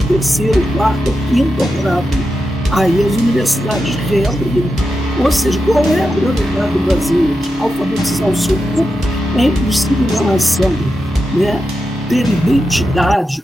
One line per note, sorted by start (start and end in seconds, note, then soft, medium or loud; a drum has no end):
0.00 0.49 B1 medium
0.00 0.51 C#2 medium
0.00 0.50 G#2 medium
0.00 0.54 C#3 medium
0.00 kick medium
0.00 ride medium
0.52 1.56 C#1 loud
0.52 2.14 C#2 medium
0.52 2.09 G#2 medium
0.52 2.12 C#3 loud
0.52 kick loud
0.52 ride loud
1.06 kick medium
1.06 ride medium
1.58 2.61 E1 medium
1.58 snare loud
1.58 ride loud
2.12 4.76 C#2 medium
2.12 4.75 G#2 medium
2.12 4.79 C#3 loud
2.12 kick loud
2.12 ride medium
2.65 3.68 G#1 medium
2.65 kick loud
2.65 ride loud
3.18 ride medium
3.71 4.21 A#1 loud
3.71 snare loud
3.71 ride loud
4.25 4.74 B1 medium
4.25 kick medium
4.25 ride medium
4.77 5.80 C#1 medium
4.77 6.39 C#2 loud
4.77 6.34 G#2 medium
4.77 6.37 C#3 loud
4.77 kick loud
4.77 ride loud
5.31 kick medium
5.31 ride medium
5.84 6.86 E1 loud
5.84 snare loud
5.84 ride loud
6.37 9.02 C#2 medium
6.37 9.00 G#2 medium
6.37 9.04 C#3 loud
6.37 kick loud
6.37 ride medium
6.90 7.93 G#1 medium
6.90 kick loud
6.90 ride loud
7.43 ride medium
7.96 8.46 A#1 loud
7.96 snare loud
7.96 ride loud
8.49 8.99 B1 medium
8.49 kick medium
8.49 ride medium
9.02 10.05 C#1 medium
9.02 10.59 C#2 medium
9.02 10.59 G#2 medium
9.02 10.59 C#3 medium
9.02 kick loud
9.02 ride loud
9.56 kick medium
9.56 ride medium
9.84 snare soft
10.09 11.11 E1 medium
10.09 snare loud
10.09 ride loud
10.62 13.15 C#2 medium
10.62 13.15 G#2 medium
10.62 13.15 C#3 medium
10.62 kick loud
10.62 ride medium
11.15 12.18 G#1 loud
11.15 kick loud
11.15 ride loud
11.69 ride medium
12.23 12.72 A#1 medium
12.23 snare medium
12.49 high tom medium
12.75 13.15 B1 medium
12.75 mid tom medium
13.02 floor tom medium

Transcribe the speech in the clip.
terceiro, quarto ou quinto grado. Aí as universidades reabriram. Ou seja, qual é a prioridade do Brasil hoje? Alfabetizar o seu povo. É impossível uma nação né, ter identidade,